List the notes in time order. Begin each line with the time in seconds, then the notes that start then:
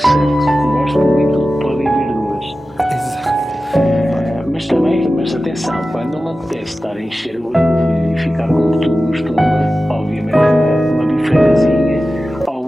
0.04 D2 B5
0.47 A5
0.94 F#3 A3 D4 C#5
1.86 G#5
2.80 F#5
3.26 G#5
3.74 A1 C#5
4.70 F#3 B3 E4 B4
5.64 F#5 B5
5.70 E6 B6
7.55 E2 E5
8.49 E3 B3 D#4 G#4
9.38 G#1 F#5
10.33 D#3 B3 D#4 G#4 D#5 B5
10.41 D#6 G#6
11.32 C#2 E3 A#3 C#4
11.36 G#4 D#5
12.41 C#5